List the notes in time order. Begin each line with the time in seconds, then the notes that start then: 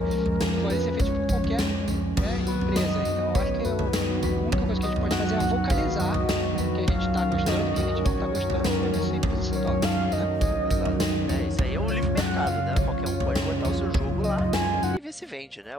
Already playing: F3 G#3 C#4 F4 A#4
0.11 C#4, tambourine
0.26 F2, floor tom
0.40 F2 F4, snare, tambourine
0.70 F2 C#4 B4, tambourine
0.99 F2 G#3 C#5, kick, floor tom, tambourine
1.29 F2 C#4, kick, tambourine
1.44 floor tom
1.58 F2 G#3, snare, tambourine
1.88 F2 C#4, floor tom, tambourine
2.17 F#2 D#3 F#3 B3 F#4 B4, kick, floor tom, crash
2.46 F#4 B4, tambourine
2.61 F#2, floor tom
2.76 F#2 D#4 D#5, snare, tambourine
3.05 F#2 F#4, tambourine
3.35 B4 C#5, kick, floor tom, tambourine
3.64 F#2 F#4 B4, tambourine
3.79 floor tom
3.93 F#2 D#4, snare, tambourine
4.23 F2 B4, floor tom, tambourine
4.52 F#2 F#3 B4 C#5, kick, floor tom
4.82 F#4 D#5, tambourine
4.96 F#2, floor tom
5.11 F#2 D#4 F#5, snare, tambourine
5.40 F#2 F#4, floor tom, tambourine
5.70 G#4 B4 F5, kick, floor tom, tambourine
6.00 F#2 F#4 D#5, tambourine
6.14 floor tom
6.28 F#2 D#4, snare, tambourine
6.58 F2 B4, tambourine
6.88 F#2 F#3 C#4 C#5 F5, kick, floor tom
7.17 A#4, tambourine
7.32 F#2, floor tom
7.46 F#2 D#4 D#5, snare, tambourine
7.76 F#2 F#4 A#4, floor tom, tambourine
7.95 A#4
8.05 C#5, kick, floor tom, tambourine
8.17 C#5
8.34 F#2 A#4, tambourine
8.50 floor tom
8.64 F#2 D#4 A#4, snare, tambourine
8.93 F2 C#5, tambourine
9.23 F#2 F#3 C#5, kick, floor tom
9.52 A#4 C#5, tambourine
9.67 F#2, floor tom
9.82 F#2 D#4 F5, snare, tambourine
10.11 F#2 A#4 D#5, tambourine
10.41 C#5, kick, floor tom, tambourine
10.70 F#2 D#4 A#4, kick, tambourine
10.85 floor tom
10.99 F#2 D#4, snare, tambourine
11.29 F2 C#5, floor tom, tambourine
11.58 F#2 C#3 F#3 F4 C#5, kick, floor tom
11.88 F4 C#5, tambourine
12.02 F#2, floor tom
12.17 F#2 C#4 F#5, snare, tambourine
12.45 F#2 F4 F5, tambourine
12.76 C#5, kick, floor tom, tambourine
13.05 F#2 F4, tambourine
13.20 floor tom
13.34 F#2 C#4, snare, tambourine
13.64 F2 C#5, floor tom, tambourine
13.94 F#2 F#3 C#5, kick, floor tom
14.24 F4 D#5, tambourine
14.38 F#2, floor tom
14.53 F#2 C#4 G#5, snare, tambourine
14.73 G#4
14.82 F#2 D#4 F#5, tambourine